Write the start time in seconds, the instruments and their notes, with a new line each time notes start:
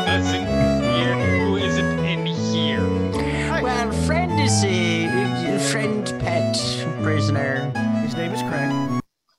0.07 harpsichord F#2, cello F#2, violin G#5
0.26 harpsichord A#4, violin F#5
0.44 cello C#2, harpsichord C#2 C#5, violin E5
0.66 harpsichord A#4
0.82 cello B2, harpsichord B2, violin D5
1.01 harpsichord F#4, violin B4
1.20 cello F#2, harpsichord F#2 A4, violin C#5
1.39 harpsichord F#4, violin A4
1.58 harpsichord E2, cello E2, violin C#5
1.79 harpsichord E4
1.97 cello E3, harpsichord E3 G#4, violin B4
2.16 harpsichord E4, violin A4
2.36 harpsichord A2, cello A2, violin B4
2.56 harpsichord E4
2.75 cello F#2, harpsichord F#2 A4
2.94 harpsichord E4
3.13 harpsichord D2 C#4, cello D2, violin A4
3.33 harpsichord E4
3.52 harpsichord C#2 A4, cello C#2
3.71 harpsichord E4
3.91 cello E2, harpsichord E2 C#4
4.11 harpsichord E4
4.28 harpsichord G#2 A4, cello G#2, violin A5
4.47 harpsichord E4, violin G5
4.67 cello A2, harpsichord A2, violin F#5
5.05 harpsichord B2, cello B2, violin G#5
5.25 violin F#5
5.44 harpsichord C#3 C#4 E4 A4, cello C#3, violin E5
5.64 violin C#5
5.82 harpsichord B2, cello B2, violin D5
6.03 violin C#5
6.21 harpsichord A2 B3 F#4 B4, cello A2, violin E5
6.59 harpsichord B2, cello B2, violin D5
6.78 violin C#5
6.97 cello G#2, harpsichord G#2, violin D5
7.36 cello B2, harpsichord B2, violin E5
7.55 violin F#5
7.75 cello A2, harpsichord A2 B3 E4 B4, violin G#5
7.94 violin E5
8.12 cello B2, harpsichord B2, violin F#5
8.32 violin A5
8.49 cello C#3, harpsichord C#3 B3 E4 B4, violin G#5
8.70 violin B5
8.88 cello B2, harpsichord B2, violin C#6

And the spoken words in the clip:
wasn't here, who isn't in here. Oh, yeah. Well, friend is a friend, pet, prisoner, his name is Craig.